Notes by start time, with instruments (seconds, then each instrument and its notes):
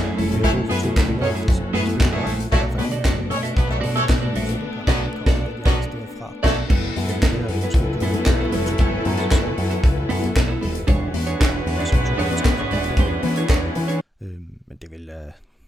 Already playing: picked electric bass F#2, string section F#3 C#4 E4 G#4 A4
0.04 clean electric guitar A3 E4 G#4
0.17 picked electric bass F1, clean electric guitar A3 E4 A4, open hi-hat, muted conga, low conga
0.31 muted clean electric guitar stroke, closed hi-hat
0.43 picked electric bass F#1, horn section E3 A3 C#4 A4, clean electric guitar A3 E4 G#4, string section F#4, kick, closed hi-hat, low conga
0.57 muted clean electric guitar stroke
0.69 picked electric bass F#2, horn section B3 G#4 B4, muted clean electric guitar stroke, open hi-hat, high conga
0.83 clean electric guitar A3 E4 G#4, closed hi-hat
0.96 picked electric bass C#2, clean electric guitar A3 E4 G#4, kick, snare, clap, closed hi-hat, muted conga
1.09 muted clean electric guitar stroke, high conga
1.21 picked electric bass F#2, horn section A3 C#4 G#4 C#5, muted clean electric guitar stroke, open hi-hat
1.35 clean electric guitar A3 E4 G#4, closed hi-hat
1.48 picked electric bass F#1, muted clean electric guitar stroke, kick, closed hi-hat, muted conga
1.60 picked electric bass F#1, muted clean electric guitar stroke
1.73 picked electric bass F#2, clean electric guitar A3 E4 G#4, horn section B3 G#4 B4, open hi-hat
1.87 clean electric guitar A3 E4 G#4, closed hi-hat, high conga
2.00 picked electric bass F#2, muted clean electric guitar stroke, kick, snare, clap, closed hi-hat, high conga
2.12 horn section E3 A3 C#4 A4, clean electric guitar A3 E4 G#4
2.26 picked electric bass A#1, clean electric guitar A3 E4 G#4, open hi-hat, low conga
2.40 muted clean electric guitar stroke, closed hi-hat
2.52 picked electric bass B1, horn section F#3 A3 D4 A4, string section A3 B3 D4, clean electric guitar F#4 A4 D5, kick, closed hi-hat, muted conga, low conga
2.66 muted clean electric guitar stroke
2.78 picked electric bass B2, horn section F#3 B3 D4 B4, muted clean electric guitar stroke, open hi-hat, high conga
2.91 clean electric guitar F#4 A4 D5, closed hi-hat
3.04 picked electric bass F#1, clean electric guitar F#4 A4 D5, kick, snare, clap, closed hi-hat
3.17 muted clean electric guitar stroke, high conga
3.29 picked electric bass B2, horn section C#4 A4 C#5, muted clean electric guitar stroke, open hi-hat, muted conga
3.43 clean electric guitar F#4 A4 E5, closed hi-hat
3.55 picked electric bass B1, horn section F#3 B3 D4 B4, muted clean electric guitar stroke, kick, closed hi-hat
3.68 picked electric bass B1, horn section F#3 A3 D4 A4, muted clean electric guitar stroke
3.81 picked electric bass B2, clean electric guitar F#4 A4 D5, open hi-hat
3.95 horn section C#4 A4 C#5, clean electric guitar F#4 A4 E5, closed hi-hat, high conga
4.08 picked electric bass B2, muted clean electric guitar stroke, kick, snare, clap, closed hi-hat, muted conga, high conga
4.21 clean electric guitar F#4 A4 D5
4.35 picked electric bass A#1, clean electric guitar F#4 A4 E5, open hi-hat, low conga
4.48 muted clean electric guitar stroke, closed hi-hat
4.87 picked electric bass B1, horn section F#3 B3 D4 B4, clean electric guitar F#4 A4 D5, kick, snare, crash
5.26 picked electric bass B1, clean electric guitar F#4 A4 D5, kick, snare
5.65 picked electric bass B1, horn section F#3 B3 D4 B4, clean electric guitar F#4 A4 D5, kick, snare
6.43 picked electric bass B1, horn section F#3 A3 D4 A4, clean electric guitar F#4 A4 D5, kick, snare, crash
6.69 picked electric bass F#1, string section F#3 E4 A4 B4, clean electric guitar B3 E4 A4, kick, crash, low conga
6.82 muted clean electric guitar stroke
6.95 picked electric bass F#2, muted clean electric guitar stroke, open hi-hat, high conga
7.08 clean electric guitar B3 E4 A4, closed hi-hat
7.22 picked electric bass F#1, clean electric guitar B3 E4 A4, kick, snare, clap, closed hi-hat
7.36 muted clean electric guitar stroke
7.48 picked electric bass F#2, muted clean electric guitar stroke, open hi-hat
7.61 clean electric guitar B3 E4 B4, closed hi-hat
7.74 picked electric bass C#2, horn section E3 A3 C#4 A4, muted clean electric guitar stroke, kick, closed hi-hat, muted conga
7.89 muted clean electric guitar stroke
8.00 picked electric bass F#2, clean electric guitar B3 E4 A4, open hi-hat
8.13 clean electric guitar B3 E4 B4, closed hi-hat, high conga
8.25 picked electric bass B1, muted clean electric guitar stroke, kick, snare, clap, closed hi-hat, muted conga, high conga
8.40 clean electric guitar B3 E4 A4
8.52 picked electric bass F1, clean electric guitar B3 E4 B4, open hi-hat, muted conga, low conga
8.66 muted clean electric guitar stroke, closed hi-hat
8.78 picked electric bass F#1, clean electric guitar B3 E4 A4, kick, closed hi-hat, muted conga, low conga
8.93 muted clean electric guitar stroke
9.05 picked electric bass F#2, muted clean electric guitar stroke, open hi-hat, muted conga, high conga
9.17 clean electric guitar B3 E4 A4, closed hi-hat
9.30 picked electric bass F#1, clean electric guitar B3 E4 A4, kick, snare, clap, closed hi-hat
9.44 muted clean electric guitar stroke
9.57 picked electric bass F#2, muted clean electric guitar stroke, open hi-hat, muted conga
9.70 clean electric guitar B3 E4 A4, closed hi-hat
9.83 picked electric bass C#2, muted clean electric guitar stroke, kick, closed hi-hat
9.97 muted clean electric guitar stroke
10.09 picked electric bass F#2, clean electric guitar B3 E4 A4, open hi-hat, muted conga
10.23 clean electric guitar B3 E4 A4, closed hi-hat, high conga
10.36 picked electric bass B1, muted clean electric guitar stroke, kick, snare, clap, closed hi-hat, high conga
10.48 clean electric guitar B3 E4 A4
10.61 picked electric bass D#1, clean electric guitar B3 E4 A4, open hi-hat, low conga
10.74 muted clean electric guitar stroke, closed hi-hat
10.87 picked electric bass E1, string section E3 B3 C#4 D4 F#4, horn section G#3 B3 F#4 B4, clean electric guitar D4 G#4 C#5, kick, closed hi-hat, low conga
11.02 muted clean electric guitar stroke
11.14 picked electric bass E2, muted clean electric guitar stroke, open hi-hat, high conga
11.27 clean electric guitar D4 G#4 C#5, closed hi-hat
11.40 picked electric bass E1, clean electric guitar D4 G#4 C#5, kick, snare, clap, closed hi-hat, muted conga
11.53 muted clean electric guitar stroke
11.66 picked electric bass E2, muted clean electric guitar stroke, open hi-hat, muted conga
11.78 clean electric guitar D4 G#4 D5, closed hi-hat
11.92 picked electric bass B1, muted clean electric guitar stroke, kick, closed hi-hat, muted conga
12.05 muted clean electric guitar stroke
12.18 picked electric bass E2, clean electric guitar D4 G#4 C#5, open hi-hat, muted conga
12.31 clean electric guitar D4 G#4 D5, closed hi-hat, high conga
12.44 picked electric bass G#1, muted clean electric guitar stroke, kick, snare, clap, closed hi-hat, muted conga, high conga
12.59 clean electric guitar D4 G#4 C#5
12.71 picked electric bass D#1, clean electric guitar D4 G#4 D5, open hi-hat, muted conga, low conga
12.84 muted clean electric guitar stroke, closed hi-hat
12.97 picked electric bass E2, clean electric guitar D4 G#4 C#5, string section E4, kick, closed hi-hat, muted conga, low conga
13.12 muted clean electric guitar stroke
13.23 picked electric bass E3, muted clean electric guitar stroke, open hi-hat, muted conga, high conga
13.36 clean electric guitar D4 G#4 C#5, closed hi-hat
13.49 picked electric bass E2, clean electric guitar D4 G#4 C#5, kick, snare, clap, closed hi-hat
13.63 muted clean electric guitar stroke
13.75 picked electric bass E3, muted clean electric guitar stroke, open hi-hat
13.88 clean electric guitar D4 G#4 C#5, closed hi-hat